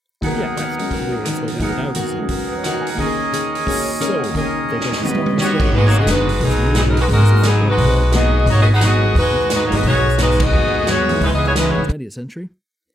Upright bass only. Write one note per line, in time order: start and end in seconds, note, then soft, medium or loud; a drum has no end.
5.71 6.04 G#1 medium
6.06 6.38 F#1 medium
6.40 7.06 B1 medium
7.09 7.74 G#1 medium
7.77 8.43 B1 medium
8.46 9.12 G#1 medium
9.15 9.68 D#2 medium
9.71 9.83 G1 medium
9.83 10.49 B1 medium
10.51 11.17 D#2 medium
11.20 11.73 C#2 medium
11.77 muted upright bass stroke soft
11.89 11.93 G#1 medium